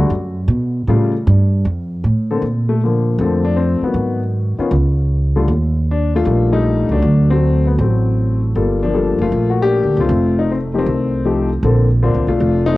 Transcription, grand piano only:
0.88 C#3 G3 A3 F4
2.31 D3 A#3 C4 A4
2.69 A3
2.83 D3 F3 A#3
3.20 D3 F3 A3 A#3 C4 A4
3.45 D4
3.56 C4
3.84 D#3 F#3 B3
4.59 D#3 B3 C#4 F4
5.36 D3 G3 A3 F4
5.91 D4
6.14 A3 D4 F4
6.26 D#3 G3 A3 F4
6.52 G3 A3 D#4
6.92 F#3 A3 D4
7.30 F#3 A3 C4
7.67 B3
7.81 F#3 A3 C4
8.56 G3 A#3 F4 A4
8.83 F3 A#3 D4
8.94 G3 A#3 F4 A4
9.21 A3 A#3 F4
9.50 F#4
9.62 A#3 D4 G4
10.00 A3 C4 F4
10.39 D#4
10.51 C4
10.74 D#3 F3 A3 D#4 G4
10.78 A3 C4
11.25 F3 A3 D#4 G4
11.64 D3 A#3 C4 A4
12.03 D3 A#3 C4 D4 F4
12.28 A3 D4 F4
12.66 A3 C4 D#4

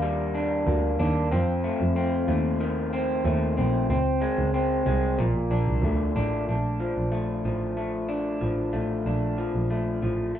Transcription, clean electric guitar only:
Already playing: D#3 A#3 D4
0.02 G3
0.34 D4
0.67 A#3
0.99 D4
1.31 F2 C4
1.64 A3
1.96 C4
2.28 A3
2.60 D#3
2.93 C4
3.25 A3
3.57 C4
3.90 C4
4.22 G#3
4.54 C4
4.86 G#3
5.19 A#2
5.51 D4
5.83 A3
6.16 D4
6.49 D4
6.80 F3
7.12 A3
7.45 F3
7.77 A3
8.09 D4
8.41 F3
8.73 A3
9.06 D4
9.38 F3
9.70 A3
10.02 F3
10.35 A3

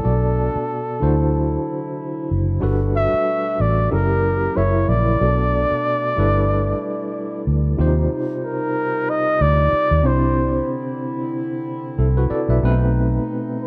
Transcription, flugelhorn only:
Already playing: A4
2.96 E5
3.61 D5
3.92 A#4
4.57 C#5
4.89 D5
8.44 A#4
9.10 D#5
9.42 D5
10.07 C5
13.62 B4

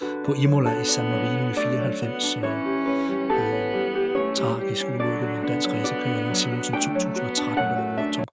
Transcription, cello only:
0.67 B3
1.58 A3
2.02 B3
2.45 C#4
3.30 B3
4.17 A3
4.58 G3
5.01 F#3
5.44 B3
6.76 A3
7.18 B3
7.58 A3

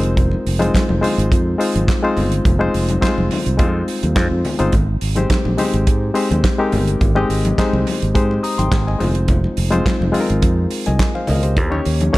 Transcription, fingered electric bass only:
Already playing: F1
0.47 F1
0.90 F1
1.18 G#1
1.32 F2
1.75 G#1
2.17 G1
2.45 F1
2.75 F1
3.18 F1
3.47 C2
3.59 F2
4.03 D#2
4.16 F2
4.31 F2
4.60 G1
4.74 G#1
5.02 G#1
5.46 A#1
5.74 G#1
5.88 G#2
6.31 D#2
6.73 G1
7.01 G#1
7.29 G#1
7.73 C2
8.03 G#1
8.16 G#2
8.59 G#1
8.72 G#1
9.00 F1
9.58 F1
10.01 F1
10.30 G#1
10.43 F2
10.88 C2
11.29 C#2
11.57 D#2
11.86 D#2
12.15 D#3

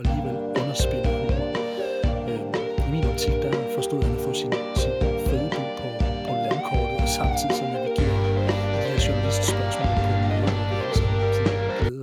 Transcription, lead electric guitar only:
0.55 D5
0.80 C5
1.05 A#4
1.29 D5
1.86 C5
2.04 D5
2.28 A#4
2.55 A#4
4.52 D5
4.79 C5
5.03 A#4
5.28 D5
6.04 D5
6.29 F5
6.54 G5
7.35 F5
7.75 C5
7.86 A#4
8.37 C5
8.47 D5
8.85 C5
8.96 D5
9.44 D5
9.82 F5
10.31 D#5
10.43 D5
10.81 C5
10.93 A#4
11.69 C5
11.81 A#4

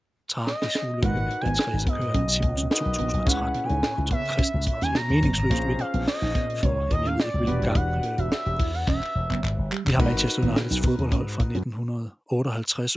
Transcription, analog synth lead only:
0.47 D#5
1.03 F#5
1.41 G#5
1.88 D#5
2.71 D#5
3.27 F#5
3.65 G#5
4.11 E5
4.68 E5
4.82 G#5
4.96 A#5
5.38 A#5
5.80 F5
6.07 D#5
6.63 C#5
6.92 D#5
7.06 F5
7.20 D5
7.75 F#5
8.19 E5
8.31 E5
8.75 F#5
8.88 E5

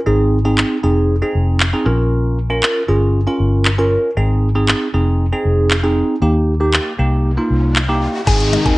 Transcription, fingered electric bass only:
0.07 G#1
0.84 F1
1.35 F1
1.86 A#1
2.89 G1
3.40 G1
4.17 G#1
4.94 F1
5.45 F1
6.22 D#2
6.99 C2
7.50 C2
8.27 G#1
8.66 D#2

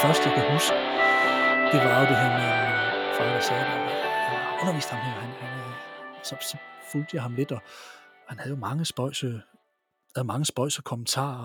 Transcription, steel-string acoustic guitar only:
Already playing: D4 F#4
0.10 D3 A3 D4 F#4
0.39 A3 D4 F#4
0.66 C3 E3 G3 D4 G4
0.95 G3 D4 G4
1.23 C3 E3 G3 D4 G4
1.51 G3 D4 G4
1.78 E3 G3 E4 G4
2.07 E3 G3 E4 G4
2.34 E2 B2 E3 G3 E4 G4
2.62 E3 G3 E4 G4
2.90 G3 B3 D4 A4
3.17 B3 D4 A4
3.44 G3 B3 D4 A4
3.73 B3 D4 A4
4.00 F#3 A3 D4 F#4
4.30 A3 D4 F#4
4.58 D3 F#3 A3 D4 F#4
4.87 A3 D4 F#4
5.14 C3 E3 G3 D4 G4
5.42 G3 D4 G4
5.71 C3 E3 G3 D4 G4
5.98 G3 D4 G4
6.26 E3 G3 E4 G4
6.53 E3 G3 E4 G4
6.81 E2 B2 E3 G3 E4 G4
7.09 E3 G3 E4 G4
7.37 G3 B3 D4 A4
7.65 B3 D4 A4
7.93 G3 B3 D4 A4
8.20 B3 D4 A4
8.48 D3 D4 F#4 A4
8.77 D4 F#4 A4
9.05 D3 D4 F#4 A4
9.32 D4 F#4 A4

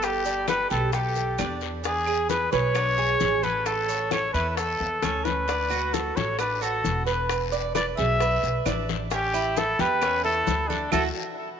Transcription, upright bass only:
Already playing: G1
0.71 B1
1.39 E2
2.53 B1
3.21 A1
4.34 E2
4.80 E2
5.03 D2
6.17 A1
6.85 E1
7.98 B1
8.43 B1
8.66 A1
9.79 E2
10.48 D2
10.93 D2

